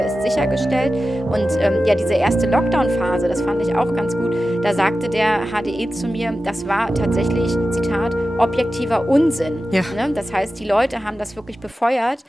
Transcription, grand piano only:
0.00 0.32 C2 medium
0.00 0.39 G3 soft
0.00 0.15 G4 soft
0.00 0.39 A#4 soft
0.00 0.39 D#5 medium
0.15 0.36 G4 soft
0.36 1.24 C2 medium
0.60 0.95 C4 soft
0.81 1.18 A#4 soft
1.04 1.27 C5 soft
1.27 2.24 F2 soft
1.51 1.90 D#4 soft
1.74 2.16 A4 soft
2.02 2.27 F4 soft
2.26 4.43 A#1 soft
2.26 4.44 A#2 soft
2.55 2.98 D4 soft
2.82 3.25 A#4 soft
3.09 3.53 F4 soft
3.37 3.81 D4 soft
3.63 4.08 F3 soft
3.91 4.36 D4 soft
4.20 4.65 F4 soft
4.46 4.93 F3 soft
4.77 5.23 D4 soft
5.05 5.52 A#4 soft
5.35 5.83 F4 soft
5.65 6.14 D4 soft
5.96 6.46 F3 soft
6.28 6.76 D4 soft
6.58 6.87 F4 soft
6.89 10.57 A#1 soft
6.94 10.62 F2 soft
7.01 10.68 F3 soft
7.07 10.74 A#3 soft
7.12 10.79 D4 soft
7.18 10.86 F4 soft

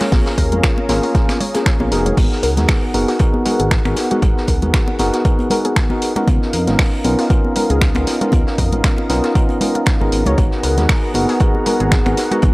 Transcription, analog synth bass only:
0.12 0.24 A#1 loud
0.38 0.54 D#2 loud
0.52 0.61 F2 medium
0.89 1.00 G#1 medium
1.80 1.89 A#1 loud
1.92 2.13 F1 loud
2.17 2.29 G#1 medium
2.43 2.59 C#2 loud
2.57 2.66 D#2 medium
2.94 3.06 F#1 medium
3.60 3.80 G#1 loud
3.85 3.95 G#1 loud
4.22 4.34 G#1 loud
4.48 4.64 C#2 loud
4.62 4.72 D#2 medium
4.99 5.11 F#1 medium
6.28 6.39 C#2 loud
6.53 6.69 F2 loud
6.67 6.77 G#1 medium
7.05 7.16 B1 medium
7.70 7.90 C#2 loud
7.96 8.05 C#2 loud
8.33 8.44 C#2 medium
8.58 8.74 F2 loud
8.73 8.82 G#1 medium
9.10 9.21 B1 medium
10.01 10.10 G#1 loud
10.12 10.24 G#1 medium
10.26 10.36 C#2 loud
10.38 10.49 G#1 loud
10.63 10.79 C#2 loud
10.78 10.87 D#2 medium
11.15 11.26 F#1 medium
11.80 12.00 G#1 loud
12.06 12.15 G#1 loud
12.43 12.53 G#1 loud

